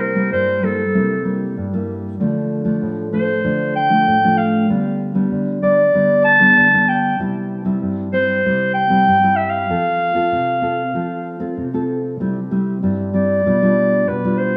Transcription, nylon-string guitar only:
Already playing: C3 G3 A#3 E4
0.15 G3 A#3 E4
0.32 G2
0.63 G3 A#3 E4
0.94 C3 G3 A#3 E4
1.24 G3 A#3 E4
1.57 G2
1.73 G3 A#3 E4
2.20 D3 F3 A3 D4
2.65 F3 A3 D4
2.82 A2
3.13 F3 A3 D4
3.44 D3 F3 A3 D4
3.89 F3 A3 D4
4.07 A2
4.24 F3 A3 D4
4.69 D3 G3 B3 D4
5.15 G3 B3 D4
5.32 D3
5.62 G3 B3 D4
5.94 D3 G3 B3 D4
6.40 G3 B3 D4
6.57 D3
6.73 G3 B3 D4
7.19 C3 G3 C4 E4
7.65 G3 C4 E4
7.82 G2
8.13 G3 C4 E4
8.46 C3 G3 C4 E4
8.90 G3 C4 E4
9.07 G2
9.23 G3 C4 E4
9.70 F3 C4 F4 A4
10.14 C4 F4 A4
10.32 C3
10.62 C4 F4 A4
10.94 F3 C4 F4 A4
11.40 C4 F4 A4
11.57 C3
11.74 C4 F4 A4
12.20 C3 G3 C4 E4
12.51 G3 C4 E4
12.83 G2 G3 C4 E4
13.13 G3 C4 E4
13.46 B2 G3 D4 F4
13.62 G3 D4 F4
14.08 B2
14.24 G3 D4 F4

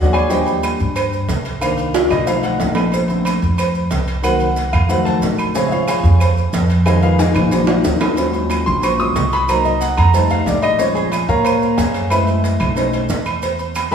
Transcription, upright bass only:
0.00 D#2
0.80 G2
1.29 C2
2.11 B1
2.60 A#1
3.42 F2
3.92 C2
4.73 F2
5.22 A#1
6.04 F2
6.53 F2
7.36 A#1
7.85 D#2
8.67 A#1
9.16 C2
9.98 F2
10.47 A#1
11.29 A#2
11.78 F#2
12.61 B1
13.10 E2

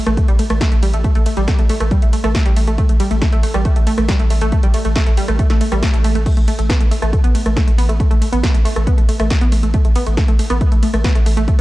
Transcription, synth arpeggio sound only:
0.07 A3
0.17 A3
0.28 G3
0.39 A3
0.50 A3
0.61 A3
0.72 A3
0.83 G3
0.94 A3
1.04 A3
1.15 A3
1.26 A3
1.37 G3
1.48 A3
1.59 A3
1.70 A3
1.81 A3
1.91 G3
2.02 A3
2.13 A3
2.24 A3
2.35 A3
2.46 G3
2.57 A3
2.68 A3
2.78 A3
2.89 A3
3.00 G3
3.11 A3
3.22 A3
3.33 A3
3.43 A3
3.54 G3
3.65 A3
3.76 A3
3.87 A3
3.98 A3
4.09 G3
4.20 A3
4.30 A3
4.41 A3
4.52 A3
4.63 G3
4.74 A3
4.85 A3
4.96 A3
5.07 A3
5.18 G3
5.29 A3
5.39 A3
5.50 A3
5.61 A3
5.72 G3
5.83 A3
5.94 A3
6.05 A3
6.15 A3
6.26 A3
6.37 A3
6.48 A3
6.59 A3
6.70 B3
6.81 A3
6.91 A3
7.02 A3
7.13 A3
7.24 B3
7.35 A3
7.46 A3
7.56 A3
7.67 A3
7.78 B3
7.89 A3
8.00 A3
8.11 A3
8.22 A3
8.33 B3
8.43 A3
8.54 A3
8.65 A3
8.76 A3
8.87 B3
8.98 A3
9.09 A3
9.20 A3
9.31 A3
9.41 B3
9.52 A3
9.63 A3
9.74 A3
9.85 A3
9.96 B3
10.07 A3
10.17 A3
10.28 A3
10.39 A3
10.50 B3
10.61 A3
10.72 A3
10.83 A3
10.94 A3
11.05 B3
11.15 A3
11.26 A3
11.37 A3
11.48 A3

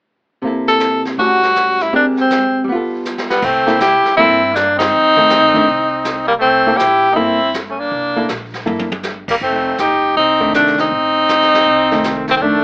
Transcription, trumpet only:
3.30 G3
3.41 A3
3.78 E4
4.15 C4
4.52 A#3
4.76 C4
6.27 G3
6.39 A3
6.76 E4
7.10 A#3
7.15 C4
7.69 A3
7.77 A#3
9.29 G3
9.43 A3
9.80 D#4
10.18 C4
10.55 A3
10.78 C4
12.28 A3
12.36 A3
12.42 A3

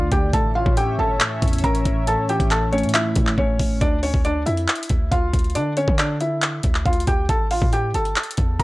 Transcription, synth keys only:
Already playing: D3 A3 D4 D5
0.12 D3
0.34 A2
0.55 E3
0.77 A2
1.20 A2
1.42 E3
1.64 C#4
1.86 A2
2.07 A2
2.29 E3
2.50 A2
2.72 A3
3.16 E3
3.38 C#4
3.60 A2

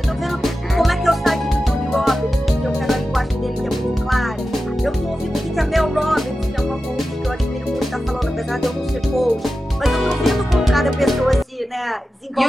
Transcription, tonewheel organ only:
Already playing: C#4
0.04 G#3 F4 B4
1.67 G#3 B3 D#4 B4
2.48 G3 C#4 A#4
3.30 F#3 B3 D#4 F#4 A#4 B4
4.53 B3 F#4 G#4
5.19 F#3 G#3 C#4
5.77 B3 C#4 F#4
6.02 F#3 G#3 C#4
6.58 E3 B3 D#4
7.24 E3 B3 D#4
8.21 G3 C#4 E4
9.85 G#4 D#5 F#5 A#5

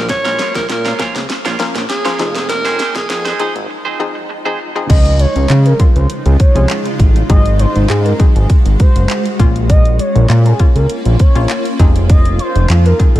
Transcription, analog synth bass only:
Already playing: A#1
0.55 A#1
0.70 A#2
1.15 C#2
1.45 A#1
1.76 A#1
2.20 F1
2.95 F1
3.10 F2
3.56 G#1
4.90 C#2
5.36 C#2
5.50 C#3
5.96 C#2
6.26 C#2
6.55 C2
6.99 A1
7.30 G#1
7.76 G#1
7.90 G#2
8.36 G#1
8.65 G#1
8.96 F#1
9.39 A#1
10.15 A#1
10.29 A#2
10.75 C#2
11.06 A#1
11.36 A#1
11.79 F1
12.56 F1
12.70 F2
13.15 G#1

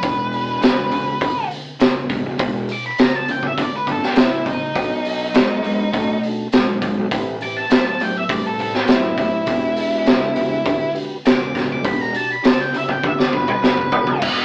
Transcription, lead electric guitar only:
Already playing: B4
2.72 D6
2.86 B5
3.01 A#5
3.15 A5
3.31 G5
3.47 E5
3.62 D5
3.76 B4
3.91 A4
4.05 G4
4.18 E4
4.46 D#4
7.43 D6
7.57 A5
7.73 A5
7.88 A5
8.04 G5
8.17 E5
8.32 D5
8.47 A4
8.61 A4
8.75 G4
8.89 E4
9.19 E4
11.26 D6
11.72 D6
11.85 B5
12.01 A#5
12.16 A5
12.32 B5
12.47 A5
12.61 G5
12.77 E5
12.91 G5
13.06 E5
13.19 D5
13.34 B4
13.65 B4

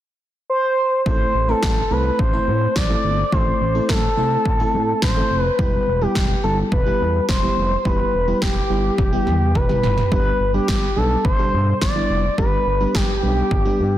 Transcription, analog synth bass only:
1.06 A1
1.34 A1
1.63 A1
1.91 C2
2.19 A1
2.47 A2
2.76 A1
3.04 G1
3.32 A1
3.61 A1
3.89 A1
4.17 C2
4.45 A1
4.74 A2
5.02 A1
5.31 F1
5.59 E1
5.87 E1
6.16 E1
6.44 G1
6.72 E1
7.00 E2
7.29 E1
7.57 F1
7.85 E1
8.14 E1
8.42 E1
8.70 G1
8.98 E1
9.27 E2
9.55 E1
9.83 F1
10.12 G1
10.40 G1
10.69 G1
10.97 B1
11.25 G1
11.53 G2
11.82 G1
12.10 F1
12.38 G1
12.66 G1
12.95 G1
13.23 B1
13.51 G1
13.80 G2

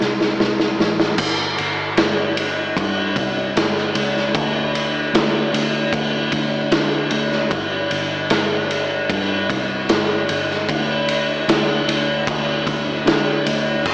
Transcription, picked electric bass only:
0.01 C2
0.41 C2
0.79 A1
1.18 G1
1.59 G1
1.97 G1
2.76 G2
3.16 C2
3.56 G1
3.95 C#2
4.34 D2
5.14 D2
5.54 D2
5.93 D2
6.32 D2
6.71 D3
7.11 D2
7.51 G1
7.91 G1
8.31 G1
9.10 G2
9.50 C2
9.90 G1
10.30 G1
10.69 D2
11.48 D2
11.88 D2
12.28 D2
12.67 D2
13.06 D3
13.47 D2
13.86 G1

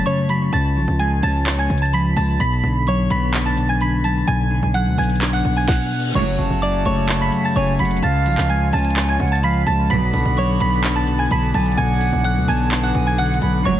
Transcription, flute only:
6.39 A5
7.56 G#5
7.79 F#5
8.03 F5
8.73 G#5
9.20 F#5
9.43 F5
9.67 A5
10.14 B5
11.31 A5
11.54 G#5
11.78 F#5
12.48 A5
12.95 G#5
13.18 F#5
13.42 B5

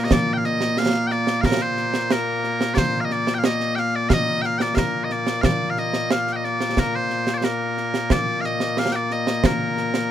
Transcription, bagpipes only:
Already playing: A#2 A#3
0.04 D#5
0.12 D5
0.33 G5
0.38 F5
0.45 D#5
0.78 F5
1.07 G5
1.12 D5
1.41 F5
1.45 A#4
1.62 C5
2.12 A#4
2.74 C5 D5
3.01 F5
3.05 D#5
3.13 D5
3.34 G5
3.39 F5
3.45 D#5
3.76 F5 G5
3.96 D5
4.09 F5
4.13 D#5
4.42 F5 G5
4.58 D5 G5
4.75 A#4 F5
5.04 D#5
5.12 D5
5.41 D5 F5
5.70 F5
5.79 D#5
6.11 F5
6.33 D#5 G5
6.45 D5
6.79 A#4
6.96 C5
7.34 C5 D5
7.44 A#4
8.12 D5
8.41 F5
8.45 D#5
8.79 F5
8.93 D5 G5
9.12 D#5
9.46 A#4

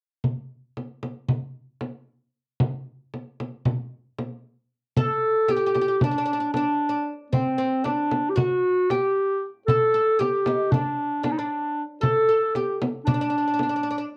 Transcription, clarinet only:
4.99 A4
5.52 G4
6.03 D4
6.53 D4
7.32 C4
7.85 D4
8.30 G4
8.37 F#4
8.90 G4
9.67 A4
10.20 G4
10.72 D4
11.25 D4
11.31 D#4
11.38 D4
12.02 A4
12.55 G4
13.05 D4

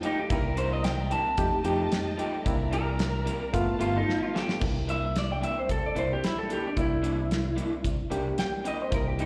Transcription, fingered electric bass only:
0.30 C2
1.38 F2
1.64 F2
2.46 C2
3.54 G1
3.80 G1
4.61 C2
5.69 C2
5.96 C2
6.76 C2
7.84 C2
8.11 C2
8.92 C2

